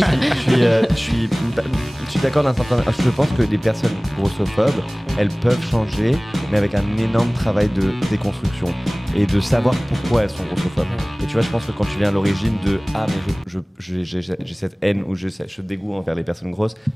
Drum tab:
HH |o---o---o---o---|o---o---o---o---|x-x-x-x-x-x-x-x-|x-x-x-x-x-x-x-x-|
SD |----o-------o---|----o-------o-o-|----o-------o---|----o-------o---|
FT |----------------|---------------o|----------------|----------------|
BD |o-------o-o-----|o-------o-o-----|o-----o-o-o-----|o-----o-o-o-----|

HH |x-x-x-x-x-x-x-x-|x-x-x-x-x-x-x---|x-x-x-x-x-x-x-x-|x-x-x-x-x-x-x-x-|
SD |----o-------o---|----o-------o-oo|----o-------o---|----o-------o---|
FT |----------------|----------------|----------------|----------------|
BD |o-----o-o-o-----|o-----o-o-o-----|o-----o-o-o-----|o-----o-o-o---o-|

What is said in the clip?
je suis, je suis, euh, je suis, je suis d'accord d'un certain. Je pense que les personnes grossophobes, Mm. elles peuvent changer, mais avec un énorme travail de déconstruction et de savoir pourquoi elles sont grossophobes. Mhm. Et tu vois, je pense que quand tu viens à l'origine de ah mais je, je, je- j'ai, j'ai cette haine ou je, ce dégoût envers les personnes grosses